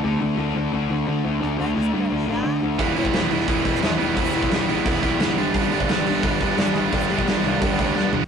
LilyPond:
<<
  \new Staff \with { instrumentName = "Distorted electric guitar" } { \clef bass \time 4/4 \key e \minor \tempo 4 = 174 r1 | r1 | <e g b e'>8 <e g b e'>8 <e g b e'>8 <e g b e'>8 <e g b e'>8 <e g b e'>8 <e g b e'>8 <e g b e'>8 | <e g b e'>8 <e g b e'>8 <e g b e'>8 <e g b e'>8 <e g b e'>8 <e g b e'>8 <e g b e'>8 <g, d g b d'>8 |
<g, d g b d'>8 <g, d g b d'>8 <g, d g b d'>8 <g, d g b d'>8 <g, d g b d'>8 <g, d g b d'>8 <g, d g b d'>8 <g, d g b d'>8 | <g, d g b d'>8 <g, d g b d'>8 <g, d g b d'>8 <g, d g b d'>8 <g, d g b d'>8 <g, d g b d'>8 <g, d g b d'>8 <g, d g b d'>8 | }
  \new Staff \with { instrumentName = "Overdriven electric guitar" } { \clef bass \time 4/4 \key e \minor <d a d'>8 <d a d'>8 <d a d'>8 <d a d'>8 <d a d'>8 <d a d'>8 <d a d'>8 <d a d'>8 | <d a d'>8 <d a d'>8 <d a d'>8 <d a d'>8 <d a d'>8 <d a d'>8 <d a d'>8 <d a d'>8 | <e, b, e>8 <e, b, e>8 <e, b, e>8 <e, b, e>8 <e, b, e>8 <e, b, e>8 <e, b, e>8 <e, b, e>8 | <e, b, e>8 <e, b, e>8 <e, b, e>8 <e, b, e>8 <e, b, e>8 <e, b, e>8 <e, b, e>8 <g, d g>8 |
<g, d g>8 <g, d g>8 <g, d g>8 <g, d g>8 <g, d g>8 <g, d g>8 <g, d g>8 <g, d g>8 | <g, d g>8 <g, d g>8 <g, d g>8 <g, d g>8 <g, d g>8 <g, d g>8 <g, d g>8 <g, d g>8 | }
  \new Staff \with { instrumentName = "Picked electric bass" } { \clef bass \time 4/4 \key e \minor d,8 d,8 d,8 d,8 d,8 d,8 d8 d,8 | d,8 d,8 d,8 g,8 d,8 a,,8 d8 d,8 | e,,8 e,,8 e,,8 e,,8 e,,8 e,,8 e,8 e,,8 | e,,8 e,,8 e,,8 a,,8 e,,8 b,,8 fis,,8 g,,8 |
g,,8 g,,8 g,,8 g,,8 g,,8 g,,8 g,8 g,,8 | g,,8 g,,8 g,,8 c,8 g,,8 d,8 g,8 g,,8 | }
  \new DrumStaff \with { instrumentName = "Drums" } \drummode { \time 4/4 r4 r4 r4 r4 | r4 r4 r4 r4 | <hho bd>8 hho16 bd16 <hho sn>8 hho8 <hho bd>8 <hho bd>8 <hho sn>8 hho8 | <hho bd>8 hho16 bd16 <hho sn>8 hho8 <hho bd>8 <hho bd>8 <hho sn>8 hho8 |
<hho bd>8 hho16 bd16 <hho sn>8 hho8 <hho bd>8 <hho bd>8 <hho sn>8 hho8 | <hho bd>8 hho16 bd16 <hho sn>8 hho8 <hho bd>8 <hho bd>8 sn8 tomfh8 | }
>>